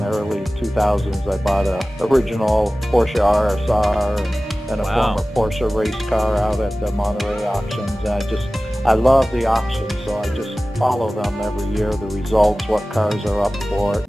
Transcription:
Already playing: C3 D#3 A#3 G4 D5
0.13 shaker
0.31 shaker
0.46 C2 G4, kick, open hi-hat, shaker
0.64 open hi-hat, shaker
0.79 A#4, shaker
0.98 mid tom, open hi-hat, shaker
1.13 G5, kick, open hi-hat, shaker
1.32 open hi-hat, shaker
1.47 D#4, shaker
1.64 D5, open hi-hat, shaker
1.80 finger snap, kick, open hi-hat, shaker
1.99 open hi-hat
2.14 G1 A#4, shaker
2.32 mid tom, shaker
2.48 C2 A#5, kick, open hi-hat, shaker
2.66 open hi-hat
2.82 F4 A#4, shaker
3.00 shaker
3.15 C2 G4 D5, kick, open hi-hat, shaker
3.34 open hi-hat, shaker
3.49 A#4, shaker
3.68 mid tom, open hi-hat, shaker
3.83 F4 A#5, kick, open hi-hat, shaker
4.01 open hi-hat, shaker
4.17 D#4, shaker
4.25 F4
4.32 D#4 D5, open hi-hat, shaker
4.50 G1, finger snap, kick, open hi-hat, shaker
4.68 C5, open hi-hat
4.84 A#4, shaker
5.02 shaker
5.18 D5, kick, open hi-hat, shaker
5.35 D5, mid tom, open hi-hat
5.52 shaker
5.70 open hi-hat, shaker
5.85 A#1 G3 F4, kick, open hi-hat, shaker
5.92 G4
6.00 F4, open hi-hat, shaker
6.19 G4, shaker
6.36 mid tom, open hi-hat, darbuka ka, darbuka tek, shaker
6.53 F5, kick, open hi-hat, shaker
6.71 open hi-hat, shaker
6.86 darbuka tek, shaker
7.05 C5, open hi-hat, shaker
7.20 A#4, finger snap, kick, open hi-hat, darbuka ka, darbuka tek, shaker
7.38 open hi-hat
7.54 F1 G4, darbuka tek, darbuka dum, shaker
7.71 D5, mid tom, shaker
7.88 A#1 G5, kick, open hi-hat, shaker
8.05 open hi-hat, darbuka tek
8.20 G4 D5, shaker
8.39 darbuka dum, shaker
8.54 A#1 C4 C5, kick, open hi-hat, shaker
8.74 open hi-hat, shaker
8.89 G4, shaker
9.07 mid tom, open hi-hat, darbuka ka, darbuka dum, shaker
9.22 A#4 G5, kick, open hi-hat, shaker
9.41 open hi-hat, shaker
9.55 G4, darbuka tek, shaker
9.74 C5, open hi-hat, darbuka dum, shaker
9.90 G1 F4, finger snap, kick, open hi-hat, shaker
10.08 A#4, open hi-hat, darbuka ka
10.23 D2 D4 G4, shaker
10.41 darbuka ka, shaker
10.57 G5, kick, open hi-hat, shaker
10.74 F4, mid tom, open hi-hat, darbuka ka, darbuka dum
10.91 shaker
11.08 darbuka ka, shaker
11.24 G1 D3 G3 A#3 D4 F4, kick, open hi-hat, shaker
11.43 open hi-hat, shaker
11.59 G4, shaker
11.75 mid tom, open hi-hat, darbuka ka, darbuka tek, shaker
11.92 G5, kick, open hi-hat, shaker
12.10 open hi-hat, shaker
12.25 darbuka tek, shaker
12.44 D5, open hi-hat, shaker
12.59 G4, finger snap, kick, open hi-hat, darbuka ka, darbuka tek, shaker
12.77 open hi-hat
12.93 G2 G4, darbuka tek, darbuka dum, shaker
13.11 A#4, mid tom, shaker
13.26 G1 A#5, kick, open hi-hat, shaker
13.45 open hi-hat, darbuka tek
13.54 C5
13.60 G4 A#4, shaker
13.78 darbuka dum, shaker
13.94 G1 D5, kick, open hi-hat, shaker

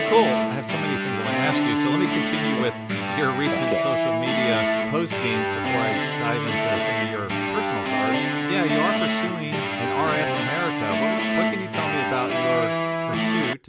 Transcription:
Already playing: A2 A3
0.13 A2 A3
0.42 A2
0.69 G2 G3
1.24 C3 C4
1.50 D3 D4
2.05 A2 A3
2.33 A2 A3
2.62 A2
2.90 G2 G3
3.45 E3 E4
4.26 A2 A3
4.53 A2 A3
4.83 A2
5.11 G2 G3
5.64 C3 C4
5.92 D3 D4
6.47 A2 A3
6.75 A2 A3
7.02 A2
7.29 G2 G3
7.85 C3 C4
8.12 D3 D4
8.68 A2 A3
8.96 A2 A3
9.24 A2
9.52 G2 G3
10.06 C3 C4
10.35 D3 D4
10.90 A2 A3
11.19 A2 A3
11.45 A2
11.74 G2 G3
12.29 E3 E4
13.13 A2 A3
13.41 A2 A3

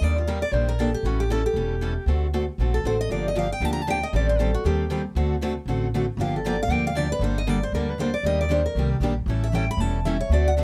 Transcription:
0.01 D#2 D#3 G3 A#3 D4 G4 D5
0.18 F4
0.27 D#3 G3 A#3 D4 G4 A#4
0.42 D5
0.52 A#1 D#3 G3 A#3 D4 G4 C5
0.69 A#4
0.79 D#3 G3 A#3 D4 G4 A4
0.94 G4
1.03 A1 E3 G3 C#4 E4 F#4 A4
1.20 G4
1.30 E3 G3 C#4 E4 A4
1.46 G4
1.54 E1 E3 G3 C#4 E4 A4
1.81 E3 G3 C#4 E4 A4
2.06 D2 D3 A3 C4 F#4 A4
2.34 D3 A3 C4 F#4 A4
2.58 A#1 D3 A3 C4 F#4 A4
2.74 A4
2.84 A1 D3 A3 C4 F#4 A4 C5
3.01 D#5
3.09 G1 D3 F3 A#3 D4 G4 D5
3.28 D#5
3.35 D3 F3 A#3 D4 G4 F5
3.52 G5
3.60 D2 D3 F3 A#3 D4 G4
3.65 A5
3.73 A#5
3.82 A5
3.87 D3 F3 A#3 D4 G4 G5
4.03 D#5
4.13 A1 D#3 G3 C4 G4 A4 D5
4.29 C5
4.39 D#3 G3 C4 G4 A4
4.54 F#4
4.64 D#2 D#3 G3 C4 G4 A4
4.90 D#3 G3 C4 G4 A4
5.15 D2 D3 A3 C4 F#4 A4
5.42 D3 A3 C4 F#4 A4
5.66 A1 D3 A3 C4 F#4 A4
5.94 D3 A3 C4 F#4 A4
6.17 G1 D3 F3 F5
6.21 A#3 D4 G4
6.36 A4
6.46 D3 F3 A#3 D4 G4 D5
6.63 F5
6.68 D2 D3 F3 A#3 D4 G4
6.72 G5
6.87 F5
6.95 D3 F3 A#3 D4 G4 D5
7.12 B4
7.19 G1 D3 G3 A#3 D4 A4
7.24 C5
7.38 D#5
7.47 D3 G3 A#3 D4 A4 D5
7.63 C5
7.72 D2 D3 G3 A#3 D4 A4 A#4
7.91 B4
8.00 D3 G3 A#3 D4 A4 C5
8.14 D5
8.23 D#2 D#3 G3 A#3 D4 G4 D#5
8.41 D5
8.50 D#3 G3 A#3 D4 G4 C5
8.66 A#4
8.75 C2 D#3 G3 A#3 D4
8.79 G4
9.00 A#1 D#3 G3 A#3 D4 G4
9.26 A1 E3 G3 C#4 E4 A4
9.44 E5
9.55 E3 G3 C#4 E4 A4 G5
9.71 B5
9.77 E1 G3 A5
9.81 E3 C#4 E4 A4
10.05 E3 G3 C#4 E4 A4 E5
10.21 C#5
10.29 D2 D3 A3 C4 F#4 A4
10.33 D5
10.48 F#5
10.58 D3 A3 C4 F#4 A4

